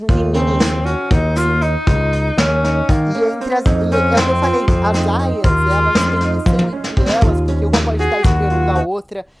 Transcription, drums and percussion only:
0.09 kick, closed hi-hat
0.34 closed hi-hat
0.60 snare, closed hi-hat
0.86 closed hi-hat
1.11 kick, closed hi-hat
1.36 snare, closed hi-hat
1.61 closed hi-hat
1.87 kick, closed hi-hat
2.13 closed hi-hat
2.38 snare, closed hi-hat
2.64 snare, closed hi-hat
2.89 kick, closed hi-hat
3.14 closed hi-hat
3.41 closed hi-hat
3.65 kick, closed hi-hat
3.91 closed hi-hat
4.17 snare, closed hi-hat
4.43 closed hi-hat
4.68 kick, closed hi-hat
4.94 snare, closed hi-hat
5.19 closed hi-hat
5.44 kick, closed hi-hat
5.70 closed hi-hat
5.95 snare, closed hi-hat
6.20 snare, closed hi-hat
6.46 kick, high tom
6.59 high tom
6.84 snare
6.97 kick
7.09 snare
7.21 kick, closed hi-hat
7.48 closed hi-hat
7.73 snare, closed hi-hat
7.98 closed hi-hat
8.24 kick, snare, closed hi-hat
8.50 closed hi-hat
8.75 closed hi-hat

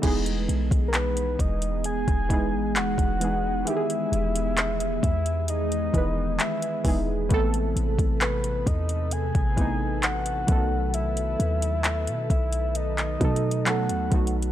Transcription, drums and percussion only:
0.03 kick, closed hi-hat, crash
0.26 closed hi-hat
0.49 closed hi-hat
0.71 kick, closed hi-hat
0.94 clap, closed hi-hat
1.17 closed hi-hat
1.39 kick, closed hi-hat
1.62 closed hi-hat
1.84 closed hi-hat
2.08 kick, closed hi-hat
2.30 kick, closed hi-hat
2.76 clap, closed hi-hat
2.98 kick, closed hi-hat
3.21 closed hi-hat
3.67 closed hi-hat
3.90 closed hi-hat
4.13 closed hi-hat
4.36 closed hi-hat
4.57 clap, closed hi-hat
4.80 closed hi-hat
5.03 kick, closed hi-hat
5.26 closed hi-hat
5.48 closed hi-hat
5.72 closed hi-hat
5.94 kick, closed hi-hat
6.40 clap, closed hi-hat
6.62 closed hi-hat
6.85 kick, open hi-hat
7.31 kick, closed hi-hat
7.54 closed hi-hat
7.77 closed hi-hat
7.99 kick, closed hi-hat
8.21 clap, closed hi-hat
8.44 closed hi-hat
8.67 kick, closed hi-hat
8.89 closed hi-hat
9.11 closed hi-hat
9.35 kick, closed hi-hat
9.57 kick, closed hi-hat
10.03 clap, closed hi-hat
10.26 closed hi-hat
10.48 kick, closed hi-hat
10.94 closed hi-hat
11.17 closed hi-hat
11.40 closed hi-hat
11.62 closed hi-hat
11.84 clap, closed hi-hat
12.07 closed hi-hat
12.30 kick, closed hi-hat
12.53 closed hi-hat
12.75 closed hi-hat
12.98 clap, closed hi-hat
13.21 kick, closed hi-hat
13.36 closed hi-hat
13.51 closed hi-hat
13.66 clap, closed hi-hat
13.89 closed hi-hat
14.12 kick, closed hi-hat, open hi-hat
14.27 closed hi-hat
14.42 closed hi-hat

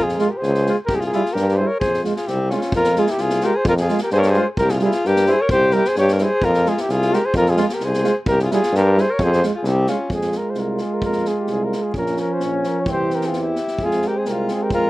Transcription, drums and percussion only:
0.09 snare
0.19 snare
0.43 snare
0.54 snare
0.66 snare
0.89 kick
1.01 snare
1.12 snare
1.25 snare
1.36 snare
1.48 snare
1.81 kick
1.93 snare
2.04 snare
2.16 snare
2.27 snare
2.50 snare
2.61 snare
2.72 kick
2.84 snare
2.96 snare
3.06 snare
3.17 snare
3.30 snare
3.41 snare
3.65 kick
3.77 snare
3.88 snare
3.98 snare
4.10 snare
4.22 snare
4.33 snare
4.57 kick
4.68 snare
4.79 snare
4.91 snare
5.05 snare
5.16 snare
5.26 snare
5.49 kick
5.70 snare
5.85 snare
5.95 snare
6.08 snare
6.18 snare
6.42 kick
6.54 snare
6.66 snare
6.77 snare
6.89 snare
7.02 snare
7.13 snare
7.34 kick
7.46 snare
7.57 snare
7.69 snare
7.80 snare
7.93 snare
8.04 snare
8.26 kick
8.39 snare
8.51 snare
8.63 snare
8.75 snare
8.98 snare
9.19 kick
9.33 snare
9.43 snare
9.64 snare
9.87 snare
10.10 kick
10.21 snare
10.32 snare
10.54 snare
10.78 snare
11.02 kick
11.12 snare
11.25 snare
11.47 snare
11.72 snare
11.94 kick
12.06 snare
12.16 snare
12.40 snare
12.63 snare
12.86 kick
13.10 snare
13.21 snare
13.33 snare
13.56 snare
13.67 snare
13.79 kick
13.91 snare
14.02 snare
14.25 snare
14.48 snare
14.70 kick

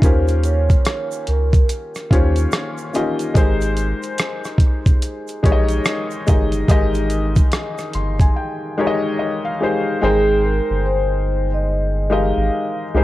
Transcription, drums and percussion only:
0.02 kick, closed hi-hat, shaker
0.28 closed hi-hat, shaker
0.43 closed hi-hat, shaker
0.70 kick, closed hi-hat, shaker
0.85 cross-stick, closed hi-hat, shaker
1.12 shaker
1.27 closed hi-hat
1.53 kick, closed hi-hat, shaker
1.69 closed hi-hat, shaker
1.95 cross-stick, closed hi-hat, shaker
2.11 kick, closed hi-hat
2.36 closed hi-hat, shaker
2.52 cross-stick, closed hi-hat, shaker
2.78 shaker
2.94 closed hi-hat, shaker
3.19 closed hi-hat, shaker
3.35 kick, closed hi-hat, shaker
3.61 closed hi-hat, shaker
3.77 closed hi-hat, shaker
4.03 closed hi-hat, shaker
4.18 cross-stick, closed hi-hat, shaker
4.45 cross-stick, shaker
4.58 kick, closed hi-hat
4.86 kick, closed hi-hat, shaker
5.02 closed hi-hat, shaker
5.28 closed hi-hat, shaker
5.44 kick, closed hi-hat
5.69 closed hi-hat, shaker
5.85 cross-stick, closed hi-hat, shaker
6.11 shaker
6.27 kick, closed hi-hat, shaker
6.52 closed hi-hat, shaker
6.68 kick, closed hi-hat, shaker
6.94 closed hi-hat, shaker
7.10 closed hi-hat, shaker
7.36 kick, closed hi-hat, shaker
7.52 cross-stick, closed hi-hat, shaker
7.78 cross-stick, shaker
7.93 closed hi-hat
8.20 kick, closed hi-hat, shaker

